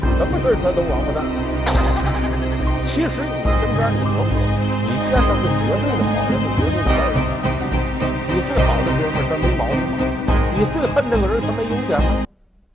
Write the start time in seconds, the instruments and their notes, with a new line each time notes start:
0.01 double bass section C2, cello section C3, trombone section G3, french horn section C4 G4, viola section C4, string section C4 D#4 G4 C5, trumpet section C5, violin section C5 D#5, taiko, tam-tam, sub drop
0.06 trombone section D#3
0.31 viola section D#4, violin section D#5 G5, taiko mid
0.59 viola section C4, violin section C5 D#5
0.88 viola section D#4, violin section D#5 G5, taiko
1.16 viola section C4, violin section C5 D#5
1.45 viola section D#4, violin section D#5 G5
1.73 trombone section D#3 G3, viola section C4, french horn section C4 G4, violin section C5 D#5, trumpet section C5, taiko
2.02 viola section D#4, violin section D#5 G5, taiko mid
2.32 viola section C4, violin section C5 D#5
2.59 viola section D#4, violin section D#5 G5, taiko
2.88 viola section C4, violin section C5 D#5
3.17 viola section D#4, violin section D#5 G5
3.44 double bass section G#1, cello section G#2, trombone section D#3 G#3, viola section C4, string section C4 D#4 G#4 C5, french horn section C4 D#4, violin section C5 C6, trumpet section D#5, taiko
3.73 viola section D#4, violin section D#5 G#5, taiko mid
4.02 viola section C4, violin section C5 C6
4.30 viola section D#4, violin section D#5 G#5, taiko
4.59 viola section C4, violin section C5 C6
4.87 viola section D#4, violin section D#5 G#5
5.15 trombone section D#3 G#3, french horn section C4 D#4, viola section C4, violin section C5 C6, trumpet section D#5, taiko
5.44 viola section D#4, violin section D#5 G#5, taiko mid
5.73 viola section C4, violin section C5 C6
6.01 viola section D#4, violin section D#5 G#5, taiko high
6.29 viola section C4, violin section C5 C6, taiko high
6.58 viola section D#4, violin section D#5 G#5, taiko low
6.86 double bass section C2, cello section C3, trombone section D#3 G3, french horn section C4 D#4, string section C4 D#4 G4 C5, viola section D#4, violin section C5 G5, trumpet section D#5, taiko
7.14 double bass section C2, cello section C3, viola section D#4, violin section C5 G5, taiko mid
7.43 double bass section C2, cello section C3, viola section D#4, violin section C5 G5
7.72 double bass section C2, cello section C3, viola section D#4, violin section C5 G5, taiko
8.00 double bass section C2, cello section C3, viola section D#4, violin section C5 G5
8.29 double bass section C2, cello section C3, viola section D#4, violin section C5 G5
8.57 double bass section C2, cello section C3, trombone section D#3 G3, french horn section C4 D#4, viola section D#4, violin section C5 G5, trumpet section D#5, taiko
8.85 double bass section C2, cello section C3, viola section D#4, violin section C5 G5, taiko mid
9.14 double bass section C2, cello section C3, viola section D#4, violin section C5 G5
9.42 double bass section C2, cello section C3, viola section D#4, violin section C5 G5, taiko
9.70 double bass section C2, cello section C3, viola section D#4, violin section C5 G5
9.98 double bass section C2, cello section C3, viola section D#4, violin section C5 G5, taiko rim
10.27 double bass section G#1, cello section G#2, trombone section D#3 G#3, french horn section C4 D#4, string section C4 D#4 G#4 C5, viola section D#4, violin section C5 G#5, trumpet section D#5, taiko
10.55 double bass section G#1, cello section G#2, viola section D#4, violin section C5 G#5, taiko mid
10.84 double bass section G#1, cello section G#2, viola section D#4, violin section C5 G#5
11.13 double bass section G#1, cello section G#2, viola section D#4, violin section C5 G#5, taiko
11.41 double bass section G#1, cello section G#2, viola section D#4, violin section C5 G#5
11.69 double bass section G#1, cello section G#2, viola section D#4, violin section C5 G#5
11.98 double bass section G#1, cello section G#2, trombone section D#3 G#3, french horn section C4 D#4, viola section D#4, violin section C5 G#5, trumpet section D#5, taiko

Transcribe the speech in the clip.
什么事儿他都王八蛋。其实你身边，你琢磨琢磨，你见到过绝对的好人和绝对的坏人吗？你最好的哥们儿他没毛病吗？你最恨那个人他没优点吗？